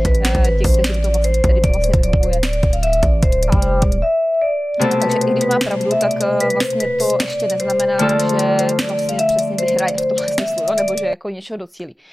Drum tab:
HH |xxxxx-oxxxxxxxx-|xxxxx-xxxxxxxxx-|xxxxx-xx--------|xxxxx-xxxxxxxxx-|
SD |--o-----o-------|--------o-------|----------------|--------o-------|
BD |o--o--o-------o-|o--o-o----o---o-|o--o--o---------|----------------|

HH |xxxxx-oxxxxxxxx-|xxxxx-xxxxxxxxx-|xxxxx-xxxxxxxxx-|
SD |--o-----o-------|--------o-------|--------o-------|
BD |----------------|----------------|----------------|